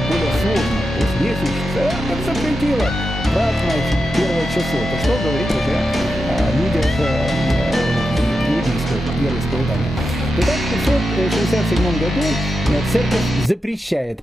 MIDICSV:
0, 0, Header, 1, 5, 480
1, 0, Start_track
1, 0, Tempo, 895522
1, 1742, Time_signature, 4, 2, 24, 8
1, 7213, End_track
2, 0, Start_track
2, 0, Title_t, "Lead electric guitar"
2, 0, Program_c, 0, 29
2, 0, Note_on_c, 0, 74, 97
2, 292, Note_off_c, 0, 74, 0
2, 294, Note_on_c, 0, 73, 65
2, 757, Note_off_c, 0, 73, 0
2, 1513, Note_on_c, 0, 78, 108
2, 1751, Note_off_c, 0, 78, 0
2, 1753, Note_on_c, 0, 76, 108
2, 2701, Note_on_c, 0, 74, 89
2, 2737, Note_off_c, 0, 76, 0
2, 3641, Note_off_c, 0, 74, 0
2, 3658, Note_on_c, 0, 76, 95
2, 4120, Note_off_c, 0, 76, 0
2, 4147, Note_on_c, 0, 74, 69
2, 4604, Note_off_c, 0, 74, 0
2, 7213, End_track
3, 0, Start_track
3, 0, Title_t, "Distorted electric guitar"
3, 0, Program_c, 1, 30
3, 0, Note_on_c, 1, 35, 91
3, 0, Note_on_c, 1, 42, 98
3, 0, Note_on_c, 1, 47, 95
3, 54, Note_off_c, 1, 35, 0
3, 58, Note_off_c, 1, 42, 0
3, 59, Note_on_c, 1, 38, 83
3, 60, Note_off_c, 1, 47, 0
3, 63, Note_on_c, 1, 45, 88
3, 68, Note_on_c, 1, 50, 85
3, 533, Note_off_c, 1, 38, 0
3, 536, Note_off_c, 1, 45, 0
3, 536, Note_on_c, 1, 42, 84
3, 538, Note_off_c, 1, 50, 0
3, 538, Note_on_c, 1, 49, 107
3, 541, Note_on_c, 1, 54, 102
3, 1012, Note_off_c, 1, 42, 0
3, 1013, Note_off_c, 1, 49, 0
3, 1014, Note_off_c, 1, 54, 0
3, 1017, Note_on_c, 1, 35, 84
3, 1019, Note_on_c, 1, 42, 94
3, 1021, Note_on_c, 1, 47, 100
3, 1492, Note_off_c, 1, 35, 0
3, 1493, Note_off_c, 1, 42, 0
3, 1494, Note_off_c, 1, 47, 0
3, 1494, Note_on_c, 1, 43, 80
3, 1498, Note_on_c, 1, 50, 97
3, 1500, Note_on_c, 1, 55, 100
3, 1725, Note_off_c, 1, 43, 0
3, 1726, Note_off_c, 1, 50, 0
3, 1727, Note_on_c, 1, 38, 93
3, 1730, Note_off_c, 1, 55, 0
3, 1732, Note_on_c, 1, 50, 107
3, 1734, Note_on_c, 1, 45, 96
3, 1965, Note_off_c, 1, 38, 0
3, 1967, Note_off_c, 1, 45, 0
3, 1967, Note_on_c, 1, 40, 82
3, 1969, Note_on_c, 1, 47, 101
3, 1970, Note_off_c, 1, 50, 0
3, 1973, Note_on_c, 1, 52, 89
3, 2685, Note_off_c, 1, 40, 0
3, 2687, Note_off_c, 1, 52, 0
3, 2688, Note_on_c, 1, 45, 82
3, 2689, Note_off_c, 1, 47, 0
3, 2693, Note_on_c, 1, 52, 98
3, 2698, Note_on_c, 1, 57, 97
3, 2928, Note_off_c, 1, 45, 0
3, 2931, Note_off_c, 1, 52, 0
3, 2933, Note_off_c, 1, 57, 0
3, 2935, Note_on_c, 1, 38, 89
3, 2941, Note_on_c, 1, 45, 102
3, 2943, Note_on_c, 1, 50, 100
3, 3172, Note_off_c, 1, 38, 0
3, 3175, Note_off_c, 1, 45, 0
3, 3176, Note_off_c, 1, 50, 0
3, 3182, Note_on_c, 1, 35, 85
3, 3186, Note_on_c, 1, 42, 93
3, 3187, Note_on_c, 1, 47, 110
3, 3415, Note_off_c, 1, 35, 0
3, 3417, Note_on_c, 1, 38, 90
3, 3418, Note_off_c, 1, 42, 0
3, 3418, Note_off_c, 1, 47, 0
3, 3423, Note_on_c, 1, 45, 92
3, 3425, Note_on_c, 1, 50, 113
3, 3894, Note_off_c, 1, 38, 0
3, 3896, Note_off_c, 1, 45, 0
3, 3897, Note_off_c, 1, 50, 0
3, 3902, Note_on_c, 1, 40, 86
3, 3907, Note_on_c, 1, 47, 90
3, 3910, Note_on_c, 1, 52, 100
3, 4373, Note_off_c, 1, 52, 0
3, 4376, Note_off_c, 1, 40, 0
3, 4378, Note_off_c, 1, 47, 0
3, 4378, Note_on_c, 1, 45, 98
3, 4380, Note_on_c, 1, 52, 104
3, 4385, Note_on_c, 1, 57, 95
3, 4613, Note_off_c, 1, 45, 0
3, 4615, Note_off_c, 1, 52, 0
3, 4615, Note_on_c, 1, 40, 95
3, 4617, Note_off_c, 1, 57, 0
3, 4619, Note_on_c, 1, 47, 89
3, 4623, Note_on_c, 1, 52, 88
3, 5333, Note_off_c, 1, 40, 0
3, 5334, Note_off_c, 1, 47, 0
3, 5337, Note_off_c, 1, 52, 0
3, 5342, Note_on_c, 1, 38, 91
3, 5343, Note_on_c, 1, 45, 88
3, 5346, Note_on_c, 1, 50, 98
3, 5576, Note_off_c, 1, 38, 0
3, 5576, Note_off_c, 1, 45, 0
3, 5578, Note_off_c, 1, 50, 0
3, 5578, Note_on_c, 1, 35, 107
3, 5579, Note_on_c, 1, 42, 109
3, 5583, Note_on_c, 1, 47, 109
3, 5812, Note_off_c, 1, 35, 0
3, 5814, Note_off_c, 1, 42, 0
3, 5814, Note_on_c, 1, 45, 90
3, 5817, Note_off_c, 1, 47, 0
3, 5820, Note_on_c, 1, 52, 102
3, 5825, Note_on_c, 1, 57, 97
3, 6292, Note_off_c, 1, 45, 0
3, 6295, Note_off_c, 1, 52, 0
3, 6297, Note_off_c, 1, 57, 0
3, 6297, Note_on_c, 1, 43, 99
3, 6302, Note_on_c, 1, 50, 118
3, 6306, Note_on_c, 1, 55, 117
3, 6772, Note_off_c, 1, 43, 0
3, 6775, Note_on_c, 1, 35, 98
3, 6776, Note_off_c, 1, 50, 0
3, 6778, Note_off_c, 1, 55, 0
3, 6780, Note_on_c, 1, 42, 106
3, 6783, Note_on_c, 1, 47, 109
3, 7213, Note_off_c, 1, 35, 0
3, 7213, Note_off_c, 1, 42, 0
3, 7213, Note_off_c, 1, 47, 0
3, 7213, End_track
4, 0, Start_track
4, 0, Title_t, "Fingered electric bass"
4, 0, Program_c, 2, 33
4, 59, Note_on_c, 2, 26, 93
4, 519, Note_off_c, 2, 26, 0
4, 540, Note_on_c, 2, 30, 94
4, 1000, Note_off_c, 2, 30, 0
4, 1020, Note_on_c, 2, 23, 89
4, 1480, Note_off_c, 2, 23, 0
4, 1498, Note_on_c, 2, 31, 95
4, 1723, Note_off_c, 2, 31, 0
4, 1738, Note_on_c, 2, 26, 103
4, 1963, Note_off_c, 2, 26, 0
4, 1976, Note_on_c, 2, 28, 92
4, 2678, Note_off_c, 2, 28, 0
4, 2702, Note_on_c, 2, 33, 90
4, 2926, Note_off_c, 2, 33, 0
4, 2942, Note_on_c, 2, 26, 87
4, 3166, Note_off_c, 2, 26, 0
4, 3184, Note_on_c, 2, 23, 98
4, 3407, Note_off_c, 2, 23, 0
4, 3420, Note_on_c, 2, 26, 92
4, 3881, Note_off_c, 2, 26, 0
4, 3902, Note_on_c, 2, 28, 97
4, 4362, Note_off_c, 2, 28, 0
4, 4380, Note_on_c, 2, 33, 93
4, 4605, Note_off_c, 2, 33, 0
4, 4622, Note_on_c, 2, 28, 84
4, 5322, Note_off_c, 2, 28, 0
4, 5346, Note_on_c, 2, 26, 94
4, 5568, Note_off_c, 2, 26, 0
4, 5585, Note_on_c, 2, 23, 105
4, 5808, Note_off_c, 2, 23, 0
4, 5823, Note_on_c, 2, 33, 97
4, 6282, Note_off_c, 2, 33, 0
4, 6305, Note_on_c, 2, 31, 108
4, 6763, Note_off_c, 2, 31, 0
4, 6785, Note_on_c, 2, 23, 96
4, 7213, Note_off_c, 2, 23, 0
4, 7213, End_track
5, 0, Start_track
5, 0, Title_t, "Drums"
5, 60, Note_on_c, 9, 51, 64
5, 114, Note_off_c, 9, 51, 0
5, 182, Note_on_c, 9, 36, 90
5, 236, Note_off_c, 9, 36, 0
5, 300, Note_on_c, 9, 51, 92
5, 306, Note_on_c, 9, 38, 104
5, 354, Note_off_c, 9, 51, 0
5, 360, Note_off_c, 9, 38, 0
5, 541, Note_on_c, 9, 36, 113
5, 542, Note_on_c, 9, 51, 65
5, 595, Note_off_c, 9, 36, 0
5, 595, Note_off_c, 9, 51, 0
5, 781, Note_on_c, 9, 51, 85
5, 834, Note_off_c, 9, 51, 0
5, 1019, Note_on_c, 9, 51, 70
5, 1072, Note_off_c, 9, 51, 0
5, 1259, Note_on_c, 9, 51, 76
5, 1264, Note_on_c, 9, 38, 106
5, 1312, Note_off_c, 9, 51, 0
5, 1318, Note_off_c, 9, 38, 0
5, 1499, Note_on_c, 9, 51, 64
5, 1500, Note_on_c, 9, 36, 77
5, 1552, Note_off_c, 9, 51, 0
5, 1553, Note_off_c, 9, 36, 0
5, 1739, Note_on_c, 9, 51, 86
5, 1740, Note_on_c, 9, 36, 100
5, 1792, Note_off_c, 9, 51, 0
5, 1793, Note_off_c, 9, 36, 0
5, 1981, Note_on_c, 9, 51, 66
5, 2035, Note_off_c, 9, 51, 0
5, 2100, Note_on_c, 9, 36, 90
5, 2154, Note_off_c, 9, 36, 0
5, 2219, Note_on_c, 9, 51, 90
5, 2225, Note_on_c, 9, 38, 105
5, 2272, Note_off_c, 9, 51, 0
5, 2278, Note_off_c, 9, 38, 0
5, 2348, Note_on_c, 9, 38, 27
5, 2402, Note_off_c, 9, 38, 0
5, 2463, Note_on_c, 9, 51, 73
5, 2517, Note_off_c, 9, 51, 0
5, 2702, Note_on_c, 9, 36, 107
5, 2703, Note_on_c, 9, 51, 93
5, 2755, Note_off_c, 9, 36, 0
5, 2757, Note_off_c, 9, 51, 0
5, 2944, Note_on_c, 9, 51, 76
5, 2998, Note_off_c, 9, 51, 0
5, 3181, Note_on_c, 9, 51, 95
5, 3187, Note_on_c, 9, 38, 100
5, 3234, Note_off_c, 9, 51, 0
5, 3240, Note_off_c, 9, 38, 0
5, 3419, Note_on_c, 9, 51, 70
5, 3421, Note_on_c, 9, 36, 84
5, 3473, Note_off_c, 9, 51, 0
5, 3474, Note_off_c, 9, 36, 0
5, 3658, Note_on_c, 9, 51, 96
5, 3660, Note_on_c, 9, 36, 118
5, 3711, Note_off_c, 9, 51, 0
5, 3714, Note_off_c, 9, 36, 0
5, 3902, Note_on_c, 9, 51, 74
5, 3956, Note_off_c, 9, 51, 0
5, 4021, Note_on_c, 9, 36, 92
5, 4075, Note_off_c, 9, 36, 0
5, 4139, Note_on_c, 9, 51, 93
5, 4145, Note_on_c, 9, 38, 107
5, 4192, Note_off_c, 9, 51, 0
5, 4198, Note_off_c, 9, 38, 0
5, 4266, Note_on_c, 9, 38, 30
5, 4320, Note_off_c, 9, 38, 0
5, 4377, Note_on_c, 9, 51, 68
5, 4380, Note_on_c, 9, 36, 103
5, 4430, Note_off_c, 9, 51, 0
5, 4433, Note_off_c, 9, 36, 0
5, 4623, Note_on_c, 9, 38, 57
5, 4676, Note_off_c, 9, 38, 0
5, 4743, Note_on_c, 9, 38, 60
5, 4797, Note_off_c, 9, 38, 0
5, 4859, Note_on_c, 9, 48, 75
5, 4912, Note_off_c, 9, 48, 0
5, 4982, Note_on_c, 9, 48, 65
5, 5036, Note_off_c, 9, 48, 0
5, 5103, Note_on_c, 9, 47, 77
5, 5157, Note_off_c, 9, 47, 0
5, 5223, Note_on_c, 9, 45, 75
5, 5276, Note_off_c, 9, 45, 0
5, 5345, Note_on_c, 9, 43, 89
5, 5399, Note_off_c, 9, 43, 0
5, 5465, Note_on_c, 9, 43, 74
5, 5519, Note_off_c, 9, 43, 0
5, 5582, Note_on_c, 9, 49, 123
5, 5582, Note_on_c, 9, 57, 87
5, 5584, Note_on_c, 9, 36, 115
5, 5636, Note_off_c, 9, 49, 0
5, 5636, Note_off_c, 9, 57, 0
5, 5638, Note_off_c, 9, 36, 0
5, 5825, Note_on_c, 9, 36, 120
5, 5825, Note_on_c, 9, 57, 71
5, 5878, Note_off_c, 9, 36, 0
5, 5879, Note_off_c, 9, 57, 0
5, 6064, Note_on_c, 9, 57, 87
5, 6070, Note_on_c, 9, 38, 115
5, 6118, Note_off_c, 9, 57, 0
5, 6124, Note_off_c, 9, 38, 0
5, 6306, Note_on_c, 9, 36, 111
5, 6307, Note_on_c, 9, 57, 67
5, 6360, Note_off_c, 9, 36, 0
5, 6361, Note_off_c, 9, 57, 0
5, 6546, Note_on_c, 9, 57, 94
5, 6600, Note_off_c, 9, 57, 0
5, 6786, Note_on_c, 9, 36, 118
5, 6786, Note_on_c, 9, 57, 72
5, 6840, Note_off_c, 9, 36, 0
5, 6840, Note_off_c, 9, 57, 0
5, 7026, Note_on_c, 9, 57, 98
5, 7032, Note_on_c, 9, 38, 104
5, 7080, Note_off_c, 9, 57, 0
5, 7086, Note_off_c, 9, 38, 0
5, 7213, End_track
0, 0, End_of_file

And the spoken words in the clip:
более сложное. То есть если уж церковь запретила праздновать первое число, то что говорить уже о людях э, иудейского вероисповедания. Итак, в 567 году церковь запрещает